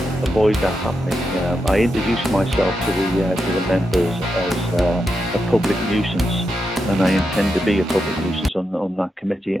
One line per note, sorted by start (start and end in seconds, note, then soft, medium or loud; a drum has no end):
0.00 0.16 F1 medium
0.00 0.24 F2 medium
0.00 0.24 C3 medium
0.26 0.44 F1 medium
0.26 0.52 F2 medium
0.26 0.52 C3 medium
0.26 kick medium
0.54 0.72 F1 medium
0.54 0.81 F2 medium
0.54 0.81 C3 medium
0.54 0.82 F3 medium
0.54 kick loud
0.54 open hi-hat medium
0.82 1.00 F1 medium
0.82 1.08 F2 medium
0.82 1.08 C3 medium
1.10 1.29 F1 medium
1.10 1.38 F2 medium
1.10 1.38 C3 medium
1.10 1.38 F3 medium
1.10 snare loud
1.10 open hi-hat medium
1.38 1.57 F1 medium
1.38 1.65 F2 medium
1.38 1.65 C3 medium
1.67 1.86 F1 medium
1.67 1.93 F2 medium
1.67 1.94 C3 medium
1.67 kick loud
1.67 open hi-hat medium
1.95 2.13 F1 medium
1.95 2.23 F2 medium
1.95 2.23 C3 medium
1.95 2.24 F3 loud
2.24 2.42 G#1 medium
2.24 2.50 F2 medium
2.24 2.50 C3 medium
2.24 snare loud
2.24 open hi-hat medium
2.53 2.71 A#1 medium
2.53 2.79 A#2 medium
2.53 2.80 F3 medium
2.53 2.80 A#3 medium
2.53 kick loud
2.81 2.99 A#1 medium
2.81 3.07 A#2 medium
2.81 3.08 F3 medium
2.81 3.08 A#3 loud
2.81 open hi-hat medium
3.10 3.28 A#1 medium
3.10 3.35 A#2 medium
3.10 3.35 F3 medium
3.37 3.56 A#1 medium
3.37 3.64 A#2 medium
3.37 3.64 F3 medium
3.37 3.64 A#3 medium
3.37 snare loud
3.37 open hi-hat soft
3.66 3.84 A#1 medium
3.66 3.91 A#2 medium
3.66 3.92 F3 medium
3.94 4.12 A#1 medium
3.94 4.19 A#2 medium
3.94 4.20 F3 medium
3.94 kick loud
3.94 open hi-hat medium
4.22 4.40 A#1 medium
4.22 4.49 A#2 medium
4.22 4.49 F3 loud
4.22 4.49 A#3 medium
4.49 4.68 A#1 medium
4.49 4.76 A#2 medium
4.49 4.76 F3 medium
4.49 snare loud
4.49 open hi-hat soft
4.79 4.97 A#1 medium
4.79 5.04 A#2 medium
4.79 5.04 F3 medium
4.79 kick medium
5.06 5.25 A#1 medium
5.06 5.33 A#2 medium
5.06 5.33 F3 medium
5.06 5.34 A#3 loud
5.06 kick loud
5.06 open hi-hat soft
5.35 5.53 A#1 medium
5.35 5.60 A#2 medium
5.35 5.60 F3 medium
5.63 5.81 A#1 medium
5.63 5.90 A#2 medium
5.63 5.90 F3 medium
5.63 5.90 A#3 medium
5.63 snare medium
5.63 open hi-hat soft
5.91 6.09 A#1 medium
5.91 6.17 A#2 medium
5.91 6.17 F3 medium
6.19 6.38 A#1 medium
6.19 6.45 A#2 medium
6.19 6.45 F3 medium
6.19 kick loud
6.19 open hi-hat medium
6.48 6.66 A#1 medium
6.48 6.75 A#2 medium
6.48 6.75 F3 medium
6.48 6.75 A#3 medium
6.76 6.95 C#2 medium
6.76 7.01 A#2 medium
6.76 7.02 F3 medium
6.76 snare loud
6.76 open hi-hat medium
7.04 7.22 D#2 medium
7.04 7.30 D#3 medium
7.04 7.31 A#3 medium
7.04 7.31 D#4 medium
7.04 snare medium
7.19 floor tom medium
7.32 7.51 D#2 medium
7.32 7.58 D#3 medium
7.32 7.59 A#3 medium
7.32 7.59 D#4 medium
7.32 open hi-hat medium
7.62 7.80 D#2 medium
7.62 7.86 D#3 medium
7.62 7.86 A#3 medium
7.89 8.08 D#2 medium
7.89 8.15 D#3 medium
7.89 8.16 A#3 medium
7.89 8.16 D#4 medium
7.89 snare loud
7.89 open hi-hat soft
8.17 8.35 D#2 medium
8.17 8.42 D#3 medium
8.17 8.42 A#3 medium
8.44 8.48 D#2 medium
8.44 8.48 D#3 medium
8.44 8.48 A#3 medium
8.44 kick loud